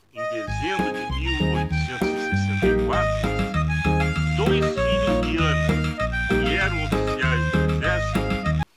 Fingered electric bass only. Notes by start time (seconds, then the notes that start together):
0.48 G#1
1.10 C2
1.40 D#2
1.71 D#2
2.32 G2
2.62 A#1
2.93 G#1
3.54 D#2
3.85 D#2
4.16 D#2
4.77 A#1
5.08 A#1
5.39 D#2
6.01 A#1
6.30 A#1
6.61 G#1
7.23 D#2
7.54 D#2
7.84 G#1
8.46 D#2